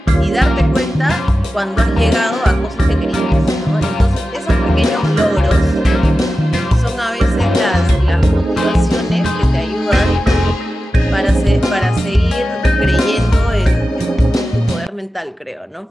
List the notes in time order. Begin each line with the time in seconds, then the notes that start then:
0.07 D#2 G3 A#3 C#4 F4, kick, closed hi-hat, low conga
0.41 G3 C#4 F4 A#4, muted fingered electric bass stroke, kick, closed hi-hat, muted conga, high conga
0.60 D#3, kick
0.75 muted clean electric guitar stroke, muted fingered electric bass stroke, snare, closed hi-hat, muted conga, high conga
0.95 D#3
1.09 G3 C#4 F4 C5, snare, closed hi-hat, high conga, low conga
1.28 G2, muted clean electric guitar stroke, kick, closed hi-hat
1.44 muted clean electric guitar stroke, closed hi-hat
1.63 muted clean electric guitar stroke
1.77 G3 A#3 C#4 D#4, muted fingered electric bass stroke, kick, closed hi-hat, muted conga, high conga
1.96 D#2 G3 C#4 F4 A#4, high conga
2.11 F#3 C4 E4 A4, snare, closed hi-hat, muted conga
2.24 G3 C#4 F4 A#4
2.31 snare
2.45 G3 A#3 C#4 G4, muted clean electric guitar stroke, kick, closed hi-hat, muted conga, low conga
2.65 muted clean electric guitar stroke
2.79 D#2 G3 A#3 C#4 D#4, kick, closed hi-hat, low conga
3.13 G3 C#4 F4 A#4, muted fingered electric bass stroke, closed hi-hat, muted conga, high conga
3.32 D#3, kick, closed hi-hat
3.47 muted fingered electric bass stroke, muted clean electric guitar stroke, snare, closed hi-hat, muted conga, high conga
3.67 D#3
3.81 G3 C#4 F4 A#4, closed hi-hat, muted conga, high conga, low conga
4.00 G2, muted clean electric guitar stroke, kick, closed hi-hat
4.15 C5, muted clean electric guitar stroke, closed hi-hat, muted conga
4.35 muted clean electric guitar stroke
4.49 G3 A#3 C#4 D#4 F4 A#4, muted fingered electric bass stroke, kick, closed hi-hat, muted conga, high conga
4.69 D#2 G3 C#4 F4 A#4, high conga
4.83 G3 C#4 F4 A#4, snare, closed hi-hat
5.03 D#3, snare
5.16 G3 A#3 C#4 D#4, muted clean electric guitar stroke, closed hi-hat, muted conga, low conga
5.37 C#2 G3 C#4 F4 A#4
5.50 D#2 G3 A#3 C#4 D#4, kick, closed hi-hat, muted conga, low conga
5.85 G3 C#4 F4 A#4, muted fingered electric bass stroke, kick, closed hi-hat, muted conga, high conga
6.03 D#3, kick, closed hi-hat
6.19 muted clean electric guitar stroke, muted fingered electric bass stroke, snare, closed hi-hat, muted conga, high conga
6.38 D#3
6.53 G3 C#4 F4 C5, snare, closed hi-hat, high conga, low conga
6.71 A#2, muted clean electric guitar stroke, kick, closed hi-hat
6.87 muted clean electric guitar stroke, closed hi-hat, muted conga
7.06 muted clean electric guitar stroke
7.20 G3 A#3 C#4 D#4, muted fingered electric bass stroke, kick, closed hi-hat, muted conga, high conga
7.40 G2 G3 C#4 F4 A#4, high conga
7.55 G3 C#4 F4 A#4 G5, snare, closed hi-hat, muted conga
7.74 F2 F5, snare
7.89 C#2 F4 C#5, muted clean electric guitar stroke, kick, closed hi-hat, low conga
8.07 D#2 C#4 A#4, muted clean electric guitar stroke
8.22 F2 A3 C4 D#4 G#4, kick, closed hi-hat, muted conga, low conga
8.56 A3 D#4 G#4 C5, muted fingered electric bass stroke, closed hi-hat, muted conga, high conga
8.75 F3, kick
8.90 muted clean electric guitar stroke, muted fingered electric bass stroke, snare, closed hi-hat, muted conga, high conga
9.10 F3
9.24 A3 D#4 G#4 C5, closed hi-hat, high conga, low conga
9.43 C3, muted clean electric guitar stroke, kick, closed hi-hat
9.92 F1 A3 C4 D#4 G#4 C5, kick, snare, crash
10.26 F1 A3 C4 D#4 G#4 C5, kick, snare, crash
10.94 A#1 C#3 G#3 A#3 C4 C#4 D#4 G#4 D#5, kick, crash, muted conga
11.28 muted fingered electric bass stroke, kick, closed hi-hat, muted conga, high conga
11.47 A#2, kick
11.62 F4, muted fingered electric bass stroke, snare, closed hi-hat, muted conga
11.82 A#2 G#4
11.97 F4, closed hi-hat, muted conga, high conga, low conga
12.15 F2, kick
12.31 C#4, closed hi-hat
12.63 C4 C#4 D#4 G#4, muted fingered electric bass stroke, kick, closed hi-hat, high conga
12.84 C#2, high conga
12.98 F4, snare, closed hi-hat
13.18 A#1, snare
13.32 G1 A#4, kick, closed hi-hat, muted conga, low conga
13.51 G#1
13.66 A#1 C4 C#4 D#4 G4, kick, closed hi-hat, muted conga
13.73 G#4
14.00 muted fingered electric bass stroke, closed hi-hat, muted conga, high conga
14.18 A#2, kick, closed hi-hat
14.34 muted fingered electric bass stroke, snare, closed hi-hat, muted conga
14.53 A#2
14.68 snare, closed hi-hat, high conga, low conga